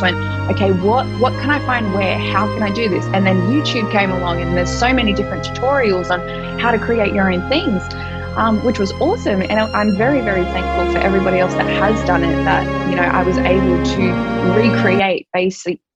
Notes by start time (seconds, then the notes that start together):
Already playing: G1 G2 G3 A#3 D#4 A#4 A#5
0.14 D#4
0.31 C#4
0.48 A#3
0.80 G#1 G#2 C4 F4 G#4 C6
1.16 C4
1.33 D#4 C#5
1.51 D#4
1.84 G#4 C5 C6
2.21 C5
2.37 G4 C5
2.57 D#4
2.92 A#1 A#2 C#4 F4 A#4 D#5 A#5
3.29 A#3
3.47 C#4 G4
3.66 C#4 F4
4.05 C2 C3 C4 E5 G5
4.43 C4
4.82 C4 C5
5.20 F1 F2 F3 C4 G#4 E5 G#5
5.61 C4
6.02 C5
6.42 G#4 F5 A#5
6.84 C5
7.04 G#5
7.24 C4
7.65 G#3
8.04 C4
8.24 C6
8.43 C5
8.82 G#4
9.22 C5
9.42 F6
9.61 C4
9.97 C#2 C#3 F3 G#3 C#4 F4 G#4 C#5 F5 G#5
10.24 G#3
10.50 A#3 C#5
10.76 F5
11.01 C#6
11.26 F5
11.50 D#4 G#4 D#5
11.75 F4
12.00 G#3 C#4 C#5
12.25 G#3
12.51 G3 C#5
12.76 F5
13.00 F3 C4 C5 C#6
13.25 F5
13.50 G#3 G#4
13.75 F4
13.99 A#1 A#2 G3 A#3 C#4 A#4 C#5 G5
14.26 G3
14.54 C#5
14.81 G5